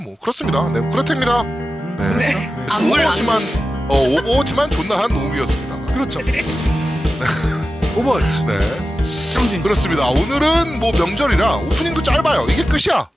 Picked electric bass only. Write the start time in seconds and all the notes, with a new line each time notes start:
0.44 D#2
1.21 A#1
1.41 D2
1.99 D#2
2.96 D2
3.54 C2
4.32 G1
4.52 A#1
5.10 C2
6.07 A#1
6.46 D#2
6.66 D#2
6.94 F2
7.23 D#2
7.44 D#3
7.62 D#2
7.83 F2
8.01 D2
8.21 D#2
8.49 G2
8.79 D#2
8.99 D#3
9.18 D#2
9.38 D2
9.57 A#1
9.76 C2
10.05 D2
10.35 C2
10.54 C3
10.73 C2
10.93 D2
11.12 A#1
11.32 C2
11.61 D#2
11.91 C2
12.10 C3
12.30 D2
12.49 C2
12.68 D#2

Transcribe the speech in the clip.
뭐, 그렇습니다. 네, 뭐 그렇답니다. 음, 네. 그렇죠. 예. 안물 안 오버워치만, 어, 오버워치만 존나 한 놈이었습니다. 그렇죠. 네. 오버워치. 네. 경진. 그렇습니다. 오늘은 뭐 명절이라 오프닝도 짧아요. 이게 끝이야.